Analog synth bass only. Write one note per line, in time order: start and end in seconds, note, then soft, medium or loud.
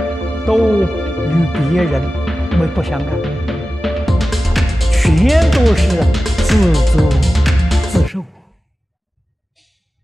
0.00 4.06 D2 medium
4.08 4.18 D2 loud
4.45 4.64 D1 medium
4.69 5.01 A1 loud
5.05 5.38 D2 medium
5.42 5.74 D2 loud
5.77 5.88 D2 medium
6.02 6.12 D2 loud
6.38 6.58 D1 medium
6.63 6.95 A1 loud
6.98 7.32 D2 medium
7.35 7.68 D2 loud
7.71 7.81 D2 medium
7.95 8.05 D2 loud